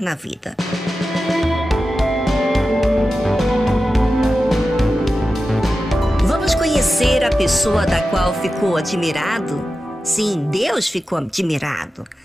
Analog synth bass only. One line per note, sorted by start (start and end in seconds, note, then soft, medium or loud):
1.71 1.81 G1 loud
1.99 2.09 G1 loud
2.27 2.37 G1 medium
2.55 2.65 G2 loud
2.97 3.07 G1 loud
3.25 3.35 G2 loud
3.39 3.49 G1 loud
3.67 3.77 G1 loud
3.95 4.05 A1 loud
4.23 4.33 A1 loud
4.51 4.61 A1 medium
4.79 4.89 A2 loud
5.21 5.31 A1 loud
5.49 5.59 A2 medium
5.63 5.73 A1 loud
5.91 6.22 E1 loud
6.48 6.58 E1 loud
6.75 6.86 E1 loud
7.04 7.14 E2 loud
7.46 7.56 E1 loud
7.74 7.84 E2 loud
7.88 7.98 E1 loud
8.16 8.26 E1 loud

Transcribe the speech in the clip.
na vida. Vamos conhecer a pessoa da qual ficou admirado? Sim, Deus ficou admirado,